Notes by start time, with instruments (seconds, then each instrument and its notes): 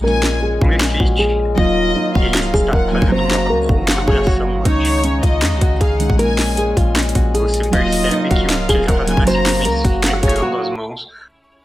Already playing: 808-style bass A#1
0.01 harmonium A#2 G#3 C#4, synth keys G#3 A#3 C#4 F4, nylon-string guitar A#4, violin section G#5
0.23 snare, clap
0.42 nylon-string guitar G#4
0.61 808-style bass A#1, nylon-string guitar F4, kick
0.81 snare, clap
1.00 808-style bass A#1, nylon-string guitar F#4, kick
1.19 nylon-string guitar G#4
1.56 808-style bass D#1, harmonium D#3 F#3 F4, synth keys F#3 A#3 D#4 F4, nylon-string guitar F4, violin section D#5, kick
1.96 nylon-string guitar D#4
2.15 808-style bass D#1, nylon-string guitar F#4, violin section F5, kick
2.34 808-style bass C#1, snare, clap
2.54 808-style bass D#1, nylon-string guitar G#4, kick
2.73 808-style bass D#1, nylon-string guitar A#4, violin section F#5, kick
2.91 synth keys F#3 A#3 D#4 F4, violin section G#5
3.02 808-style bass F#1, kick
3.10 harmonium C#3 A#3 F#4, synth keys F#3 A#3 C#4 F#4, nylon-string guitar C5, violin section A#5
3.31 snare, clap
3.50 808-style bass C#2, nylon-string guitar A#4
3.69 808-style bass F#1, nylon-string guitar F#4, kick
3.88 violin section F#5, snare, clap
3.98 cross-stick
4.07 808-style bass F#1, nylon-string guitar G#4, violin section C#5, kick
4.27 808-style bass F#1, nylon-string guitar F#4, kick
4.56 808-style bass G#1
4.64 808-style bass C#2, synth keys D#3 G#3 C#4 D#4, harmonium G#3 D#4, nylon-string guitar D#4, violin section C#5, kick, closed hi-hat
4.85 open hi-hat
5.04 nylon-string guitar C#4, closed hi-hat
5.23 808-style bass C#2, nylon-string guitar F4, violin section D#5, kick, closed hi-hat
5.42 808-style bass F2, snare, clap, closed hi-hat
5.52 808-style bass C#2
5.61 808-style bass C#2, nylon-string guitar F#4, kick, closed hi-hat
5.81 808-style bass C#2, nylon-string guitar G#4, violin section F5, kick, closed hi-hat
5.99 synth keys D#3 G#3 C#4 D#4, violin section F#5, closed hi-hat
6.10 808-style bass A#1, kick
6.17 harmonium A#2 C#4, synth keys G#3 A#3 C#4 F4, nylon-string guitar A#4, violin section G#5, closed hi-hat
6.38 snare, clap, open hi-hat
6.57 nylon-string guitar G#4, closed hi-hat
6.77 808-style bass A#1, nylon-string guitar F4, kick, closed hi-hat
6.96 snare, clap, closed hi-hat
7.02 closed hi-hat
7.09 closed hi-hat
7.15 808-style bass A#1, nylon-string guitar F#4, kick, closed hi-hat
7.34 nylon-string guitar G#4, closed hi-hat
7.54 closed hi-hat
7.63 closed hi-hat
7.71 808-style bass D#1, harmonium D#3 F#3 F4, synth keys F#3 A#3 D#4 F4, nylon-string guitar F4, violin section D#5, kick, closed hi-hat
7.92 open hi-hat
8.11 nylon-string guitar D#4, closed hi-hat
8.31 808-style bass D#1, nylon-string guitar F#4, violin section F5, kick, closed hi-hat
8.50 808-style bass C#1, snare, clap, closed hi-hat
8.69 808-style bass D#1, nylon-string guitar G#4, kick, closed hi-hat
8.88 808-style bass D#1, nylon-string guitar A#4, violin section F#5, kick, closed hi-hat
9.07 synth keys F#3 A#3 D#4 F4, violin section G#5, closed hi-hat
9.17 808-style bass F#1, kick
9.25 harmonium C#3 A#3 F#4, synth keys F#3 A#3 C#4 F#4, nylon-string guitar C5, violin section A#5, closed hi-hat
9.46 snare, clap, open hi-hat
9.65 808-style bass C#2, nylon-string guitar A#4, closed hi-hat
9.85 808-style bass F#1, nylon-string guitar F#4, kick, closed hi-hat
10.04 violin section F#5, snare, clap, closed hi-hat
10.13 cross-stick
10.23 808-style bass F#1, nylon-string guitar G#4, violin section C#5, kick, closed hi-hat
10.29 closed hi-hat
10.36 closed hi-hat
10.42 nylon-string guitar F#4